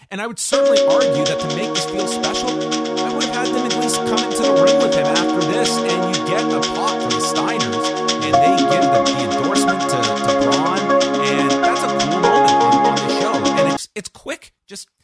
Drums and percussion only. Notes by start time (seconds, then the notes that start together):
0.52 shekere
0.65 shekere
0.76 shekere
0.90 shekere
1.01 shekere
1.14 shekere
1.26 shekere
1.39 shekere
1.50 shekere
1.63 shekere
1.75 shekere
1.87 shekere
1.99 shekere
2.11 shekere
2.23 shekere
2.35 shekere
2.47 shekere
2.61 shekere
2.72 shekere
2.85 shekere
2.97 shekere
3.09 shekere
3.21 shekere
3.33 shekere
3.45 shekere
3.57 shekere
3.70 shekere
3.82 shekere
3.93 shekere
4.07 shekere
4.17 shekere
4.31 shekere
4.43 shekere
4.56 shekere
4.67 shekere
4.80 shekere
4.92 shekere
5.04 shekere
5.16 shekere
5.28 shekere
5.41 shekere
5.52 shekere
5.65 shekere
5.77 shekere
5.89 shekere
6.02 shekere
6.14 shekere
6.26 shekere
6.38 shekere
6.50 shekere
6.63 shekere
6.74 shekere
6.87 shekere
7.00 shekere
7.10 shekere
7.23 shekere
7.36 shekere
7.48 shekere
7.60 shekere
7.72 shekere
7.84 shekere
7.96 shekere
8.08 shekere
8.22 shekere
8.33 shekere
8.45 shekere
8.58 shekere
8.71 shekere
8.82 shekere
8.94 shekere
9.06 shekere
9.19 shekere
9.31 shekere
9.43 shekere
9.55 shekere
9.68 shekere
9.80 shekere
9.92 shekere
10.03 shekere
10.16 shekere
10.28 shekere
10.41 shekere
10.52 shekere
10.66 shekere
10.76 shekere
10.89 shekere
11.01 shekere
11.14 shekere
11.25 shekere
11.38 shekere
11.50 shekere
11.63 shekere
11.75 shekere
11.88 shekere
11.99 shekere
12.11 shekere
12.23 shekere
12.35 shekere
12.48 shekere
12.60 shekere
12.72 shekere
12.84 shekere
12.96 shekere
13.09 shekere
13.20 shekere
13.33 shekere
13.45 shekere
13.57 shekere
13.70 shekere